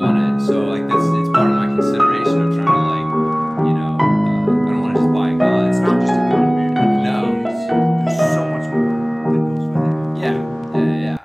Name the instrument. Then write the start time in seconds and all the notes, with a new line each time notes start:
upright piano
Already playing: D#6
0.03 C#2
0.48 C#4 G#4
0.91 E3 C#4 G#4 C#6
1.34 C#2 E6
1.78 C#4 G#4
2.00 D#6
2.25 E3 C#4 G#4
2.67 D#2 C#6
3.12 A#3 G4
3.57 D#3 A#3 G4
3.99 G#1 B5
4.47 B3 G#4
4.95 D#3 B3 G#4
5.40 B1 D#5
5.87 B3 G#4
6.09 G#5
6.31 D#3 B3 G#4 F#5
6.76 C#2 F#5
7.22 A#3 A#4
7.45 E5
7.69 E3 A#3 A#4 F#5
8.07 E5
8.19 D#2 D#5
8.72 A#3 G4
9.24 D#3 A#3 G4
9.75 D#2
10.22 A#3 G4
10.74 D#3 A#3 G4